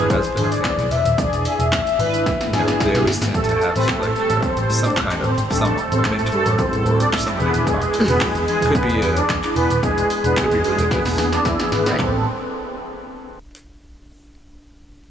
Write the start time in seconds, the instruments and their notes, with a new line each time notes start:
Already playing: picked electric bass G#1, analog polysynth E3 D4 G#4
0.10 soft synth lead C5, kick, closed hi-hat, shaker
0.25 closed hi-hat, shaker
0.37 picked electric bass G#1, analog polysynth E3 D4 G#4, open hi-hat, shaker
0.52 soft synth lead D5, closed hi-hat, shaker
0.64 kick, snare, clap, closed hi-hat, shaker
0.78 picked electric bass B1, closed hi-hat, shaker
0.91 picked electric bass E1, soft synth lead E5, open hi-hat, shaker
1.05 picked electric bass D#1, closed hi-hat, shaker
1.18 analog polysynth E3 D4 G#4, soft synth lead D5, kick, closed hi-hat, shaker
1.33 closed hi-hat, shaker
1.45 soft synth lead E5, open hi-hat, shaker
1.59 picked electric bass E1, closed hi-hat, shaker
1.72 kick, snare, clap, closed hi-hat, shaker
1.87 closed hi-hat, shaker
1.99 picked electric bass G#1, analog polysynth E3 D4 B4, open hi-hat, shaker
2.14 closed hi-hat, shaker
2.26 kick, snare, closed hi-hat, shaker
2.41 snare, closed hi-hat, shaker
2.53 picked electric bass G#1, analog polysynth E3 D4 G#4, snare, open hi-hat, shaker
2.68 snare, closed hi-hat, shaker
2.80 kick, snare, closed hi-hat, shaker
2.94 picked electric bass B1, snare, closed hi-hat, shaker
3.07 picked electric bass G1, snare, open hi-hat, shaker
3.22 picked electric bass G#1, snare, closed hi-hat, shaker
3.34 picked electric bass A1, analog polysynth G3 C4 A4, supersaw synth A3 A4, kick, shaker
3.49 closed hi-hat, shaker
3.61 shaker
3.75 picked electric bass A1, analog polysynth G3 C4 B4, supersaw synth C4 C5, closed hi-hat, shaker
3.88 supersaw synth A3 A4, kick, snare, clap, shaker
4.03 picked electric bass A2, closed hi-hat, shaker
4.15 analog polysynth G3 C4 A4, supersaw synth A3 A4, shaker
4.30 picked electric bass A1, closed hi-hat, shaker
4.42 supersaw synth C4 C5, kick, shaker
4.56 picked electric bass A1, analog polysynth G3 C4 C5, closed hi-hat, shaker
4.70 picked electric bass A2, shaker
4.84 supersaw synth D4 D5, closed hi-hat, shaker
4.97 picked electric bass A2, kick, snare, clap, shaker
5.11 analog polysynth G3 C4 A4, clap, closed hi-hat, shaker
5.24 picked electric bass A1, supersaw synth C4 C5, shaker
5.38 picked electric bass G#1, closed hi-hat, shaker
5.50 picked electric bass A1, analog polysynth G3 C4 D4, supersaw synth A3 A4, kick, shaker
5.65 closed hi-hat, shaker
5.78 shaker
5.92 picked electric bass A1, analog polysynth G3 C4 A4, supersaw synth C4 C5, closed hi-hat, shaker
6.04 supersaw synth A3 A4, kick, snare, clap, shaker
6.19 picked electric bass A2, closed hi-hat, shaker
6.31 analog polysynth G3 C4 A4, supersaw synth A3 A4, shaker
6.46 picked electric bass A1, closed hi-hat, shaker
6.59 supersaw synth C4 C5, kick, shaker
6.73 picked electric bass A1, analog polysynth G3 C4 A4, closed hi-hat, shaker
6.85 picked electric bass A2, shaker
7.00 supersaw synth D4 D5, closed hi-hat, shaker
7.13 picked electric bass A2, supersaw synth E4 E5, kick, snare, clap, shaker
7.27 analog polysynth G3 C4 G4, clap, closed hi-hat, shaker
7.40 picked electric bass E1, analog polysynth E3 D4 G#4, supersaw synth B3 B4, shaker
7.54 picked electric bass D#1, closed hi-hat, shaker
7.67 picked electric bass E1, supersaw synth G#3 G#4, kick, shaker
7.82 closed hi-hat, shaker
7.94 open hi-hat, shaker
8.08 picked electric bass E1, analog polysynth E3 D4 G#4, supersaw synth B3 B4, closed hi-hat, shaker
8.21 supersaw synth G#3 G#4, kick, snare, clap, shaker
8.35 picked electric bass E2, closed hi-hat, shaker
8.48 analog polysynth E3 D4 G#4, supersaw synth G#3 G#4, open hi-hat, shaker
8.62 picked electric bass E1, closed hi-hat, shaker
8.75 supersaw synth B3 B4, kick, shaker
8.89 picked electric bass E1, analog polysynth E3 D4 G#4, closed hi-hat, shaker
9.02 picked electric bass E2, open hi-hat, shaker
9.16 supersaw synth D4 D5, closed hi-hat, shaker
9.29 picked electric bass E2, kick, snare, clap, shaker
9.43 analog polysynth E3 D4 G#4, clap, closed hi-hat, shaker
9.55 picked electric bass E1, supersaw synth B3 B4, open hi-hat, shaker
9.70 picked electric bass D#1, closed hi-hat, shaker
9.83 analog polysynth E3 D4 G#4, supersaw synth G#3 G#4, kick, shaker
9.98 closed hi-hat, shaker
10.10 open hi-hat, shaker
10.24 picked electric bass E1, analog polysynth E3 D4 G#4, supersaw synth B3 B4, closed hi-hat, shaker
10.37 supersaw synth G#3 G#4, kick, snare, clap, shaker
10.51 picked electric bass E2, closed hi-hat, shaker
10.64 analog polysynth E3 D4 G#4, supersaw synth G#3 G#4, open hi-hat, shaker
10.78 picked electric bass E1, closed hi-hat, shaker
10.91 supersaw synth B3 B4, kick, snare, shaker
11.05 picked electric bass E1, analog polysynth E3 D4 G#4, snare, closed hi-hat, shaker
11.18 picked electric bass E2, snare, open hi-hat, shaker
11.32 supersaw synth D4 D5, snare, closed hi-hat, shaker
11.45 picked electric bass E2, supersaw synth E4 E5, kick, snare, shaker
11.59 analog polysynth E3 D4 G#4, snare, closed hi-hat, shaker
11.72 picked electric bass G#1, supersaw synth B3 B4, snare, open hi-hat, shaker
11.86 snare, closed hi-hat, shaker
11.99 picked electric bass A1, analog polysynth G3 C4 A4, supersaw synth C4, kick, clap, floor tom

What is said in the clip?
there has been a family that, you know, they always tend to have like uh, some kind of someone, a mentor or someone they can talk to. could be a, could be religious. right.